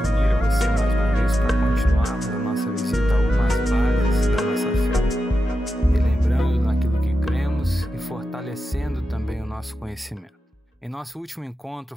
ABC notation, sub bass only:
X:1
M:4/4
L:1/16
Q:"Swing 16ths" 1/4=83
K:C#mix
V:1 name="Sub bass" clef=bass
G,,,2 G,,,6 G,,,2 C,, z4 z | G,,,2 G,,,6 z3 D,,, z4 | C,,2 C,,6 C,,2 E,, z4 z | C,,2 C,,6 z3 G,,, z4 |]